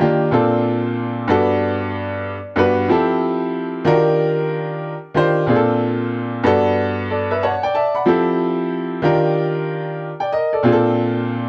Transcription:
0.00 0.27 D#3 medium
0.00 0.27 A#3 medium
0.00 0.27 D4 medium
0.00 0.28 F4 medium
0.00 0.28 G4 medium
0.31 1.28 A#2 medium
0.31 1.29 C4 medium
0.31 1.27 D4 medium
0.31 1.29 F4 medium
0.31 1.29 A4 medium
1.28 2.34 G2 medium
1.28 2.35 B3 medium
1.28 2.35 D4 medium
1.28 2.35 F#4 medium
1.28 2.36 A4 medium
2.56 2.84 G2 medium
2.56 2.85 B3 medium
2.56 2.85 D4 medium
2.56 2.86 F#4 medium
2.56 2.86 B4 medium
2.88 3.86 F3 medium
2.88 3.86 C4 medium
2.88 3.87 E4 medium
2.88 3.87 G4 medium
2.88 3.87 A4 medium
3.85 4.92 D#3 medium
3.85 4.92 D4 medium
3.85 4.93 F4 medium
3.85 3.95 F#4 medium
3.85 4.93 A#4 medium
3.93 4.96 G4 medium
5.14 5.43 D#3 medium
5.14 5.43 D4 medium
5.14 5.43 F4 medium
5.14 5.44 G4 medium
5.14 5.44 C5 medium
5.46 6.44 A#2 medium
5.46 6.44 C4 medium
5.46 6.43 D4 medium
5.46 6.45 F4 medium
5.46 5.57 G#4 medium
5.56 6.45 A4 medium
6.43 7.50 G2 medium
6.43 7.51 B3 medium
6.43 7.51 D4 medium
6.43 7.52 F#4 medium
6.43 7.09 A4 loud
7.10 7.29 A4 medium
7.10 7.29 D5 medium
7.31 7.42 B4 medium
7.31 7.42 E5 medium
7.43 7.62 C#5 medium
7.43 7.62 F#5 medium
7.43 7.72 A5 medium
7.63 7.73 D5 medium
7.63 7.74 G5 medium
7.74 8.04 D5 medium
7.74 7.94 E5 medium
7.74 7.94 A5 medium
7.95 8.25 F#5 soft
7.95 8.25 B5 medium
8.06 9.03 F3 medium
8.06 9.03 C4 medium
8.06 9.03 E4 medium
8.06 9.03 G4 medium
8.06 9.04 A4 medium
9.02 10.09 D#3 medium
9.02 10.09 D4 medium
9.02 10.09 F4 medium
9.02 10.10 G4 medium
9.02 10.01 A#4 medium
10.20 10.32 D5 medium
10.20 10.31 G5 medium
10.32 10.52 A#4 medium
10.32 10.52 D#5 medium
10.53 10.71 A4 soft
10.53 10.83 D5 medium
10.63 11.48 A#2 medium
10.63 11.48 C4 medium
10.63 11.48 D4 medium
10.63 11.48 F4 medium
10.63 10.73 G#4 medium
10.72 11.48 A4 medium

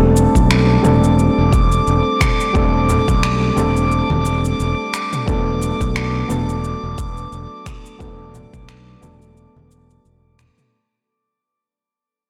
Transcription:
0.00 0.26 E1 loud
0.00 0.80 G3 medium
0.00 0.80 A3 medium
0.00 0.81 C4 medium
0.00 0.81 D4 medium
0.00 0.82 A4 loud
0.00 10.75 D6 medium
0.16 cabasa medium
0.35 0.77 B1 medium
0.35 kick medium
0.35 cabasa soft
0.51 finger snap medium
0.51 cabasa soft
0.82 1.28 E1 medium
0.82 2.50 G3 medium
0.82 2.51 A3 medium
0.82 2.51 C4 medium
0.82 2.51 D4 medium
0.82 2.52 A4 loud
0.82 mid tom medium
0.82 cabasa medium
1.04 cabasa soft
1.19 cabasa soft
1.38 1.80 E1 medium
1.53 kick medium
1.53 cabasa medium
1.72 cabasa soft
1.87 2.00 E1 medium
1.87 cabasa soft
2.21 finger snap medium
2.21 kick medium
2.21 mid tom medium
2.21 cabasa medium
2.40 cabasa soft
2.53 2.98 E1 loud
2.53 3.53 G3 medium
2.53 3.53 A3 medium
2.53 3.54 C4 medium
2.53 3.54 D4 medium
2.53 3.54 A4 loud
2.53 kick loud
2.53 cabasa soft
2.89 low conga medium
2.89 cabasa medium
3.08 3.50 B1 medium
3.08 kick loud
3.08 cabasa soft
3.23 finger snap medium
3.23 cabasa soft
3.56 4.01 E1 medium
3.56 5.23 G3 medium
3.56 5.24 A3 medium
3.56 5.24 C4 medium
3.56 5.25 D4 medium
3.56 5.25 A4 medium
3.56 mid tom medium
3.56 high conga medium
3.56 cabasa medium
3.77 cabasa soft
3.92 cabasa soft
4.10 4.52 E1 medium
4.10 high conga medium
4.25 cabasa medium
4.45 cabasa soft
4.60 4.73 E1 medium
4.60 cabasa soft
4.94 finger snap medium
4.94 cabasa medium
5.13 mid tom medium
5.13 cabasa soft
5.26 5.71 E1 medium
5.26 6.26 F#3 medium
5.26 6.26 A3 medium
5.26 6.27 B3 medium
5.26 6.27 D4 medium
5.26 6.27 A4 loud
5.26 kick loud
5.26 cabasa soft
5.62 cabasa medium
5.81 6.22 B1 loud
5.81 kick medium
5.81 cabasa soft
5.96 finger snap medium
5.96 cabasa soft
6.28 6.74 E1 medium
6.28 7.96 F#3 medium
6.28 7.96 A3 medium
6.28 7.97 B3 medium
6.28 7.97 D4 medium
6.28 7.98 A4 medium
6.28 mid tom medium
6.28 cabasa medium
6.49 cabasa soft
6.64 cabasa soft
6.84 7.25 E1 medium
6.98 kick medium
6.98 cabasa medium
7.17 cabasa soft
7.32 7.45 E1 medium
7.32 cabasa soft
7.66 finger snap medium
7.66 kick loud
7.66 mid tom medium
7.66 cabasa medium
7.86 cabasa soft
7.99 8.44 E1 loud
7.99 8.98 F#3 medium
7.99 8.99 A3 medium
7.99 8.99 B3 medium
7.99 9.00 D4 medium
7.99 9.00 A4 loud
7.99 kick loud
7.99 cabasa soft
8.35 low conga medium
8.35 cabasa medium
8.53 8.95 B1 medium
8.53 kick medium
8.53 cabasa soft
8.69 finger snap medium
8.69 cabasa soft
9.01 9.46 E1 medium
9.01 10.69 F#3 medium
9.01 10.69 A3 medium
9.01 10.70 B3 medium
9.01 10.70 D4 medium
9.01 10.71 A4 medium
9.01 mid tom medium
9.01 high conga medium
9.01 cabasa medium
9.22 cabasa soft
9.37 cabasa soft
9.56 9.98 E1 medium
9.56 high conga medium
9.71 cabasa medium
9.90 cabasa soft
10.05 10.49 E1 medium
10.05 cabasa soft
10.39 finger snap medium
10.39 low conga medium
10.39 cabasa medium
10.58 mid tom medium
10.58 cabasa soft

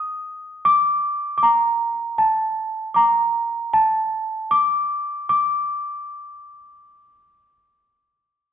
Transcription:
0.00 0.70 D#6 medium
0.65 1.36 D6 medium
1.38 1.45 D6 medium
1.43 2.24 A#5 medium
2.18 2.87 A5 medium
2.94 3.77 A#5 medium
2.94 3.00 D6 medium
3.73 4.54 A5 medium
4.51 5.25 D6 medium
5.29 8.53 D6 medium

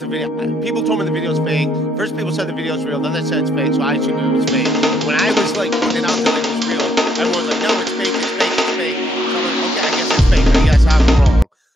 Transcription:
0.00 1.60 D#3 medium
0.00 1.60 A#3 medium
0.00 1.60 C4 medium
0.00 1.60 D#4 medium
0.00 1.60 G#4 medium
0.00 1.60 A#4 medium
1.62 4.45 D#3 medium
1.62 4.45 A#3 medium
1.62 4.45 C4 medium
1.62 4.45 D#4 medium
1.62 4.45 G#4 medium
1.62 4.46 A#4 medium
4.47 kick loud
4.47 ride medium
4.47 riser medium
4.65 snare medium
4.65 ride medium
4.75 snare soft
4.83 snare loud
4.83 ride medium
4.93 kick medium
5.01 kick medium
5.01 ride medium
5.19 ride medium
5.29 snare soft
5.37 snare loud
5.37 ride medium
5.46 kick medium
5.55 kick medium
5.55 ride medium
5.72 snare soft
5.72 ride medium
5.82 snare medium
5.90 kick loud
5.90 ride medium
6.08 snare soft
6.08 open hi-hat medium
6.18 kick loud
6.26 snare loud
6.26 ride medium
6.36 snare soft
6.44 snare medium
6.44 ride medium
6.62 ride medium
6.71 kick medium
6.80 snare medium
6.80 ride medium
6.97 snare loud
6.97 ride medium
7.07 snare soft
7.15 ride medium
7.25 snare soft
7.33 kick loud
7.33 ride medium
7.51 snare medium
7.51 ride medium
7.61 snare soft
7.69 snare loud
7.69 ride medium
7.79 kick loud
7.87 kick loud
7.87 ride medium
8.05 ride medium
8.14 snare soft
8.23 snare soft
8.23 ride medium
8.40 snare loud
8.40 ride medium
8.50 snare soft
8.58 snare loud
8.58 ride medium
8.68 snare medium
8.76 noise sweep medium
9.83 snare medium
9.93 snare medium
10.11 snare medium
10.19 10.71 D#1 loud
10.19 kick loud
10.19 ride medium
10.19 impact medium
10.37 snare medium
10.37 ride medium
10.46 snare soft
10.55 snare loud
10.55 ride medium
10.64 kick medium
10.73 11.42 A#1 loud
10.73 kick loud
10.73 ride medium
10.90 ride medium
11.00 snare soft
11.08 snare loud
11.08 ride medium
11.18 kick medium
11.26 kick medium
11.26 ride medium

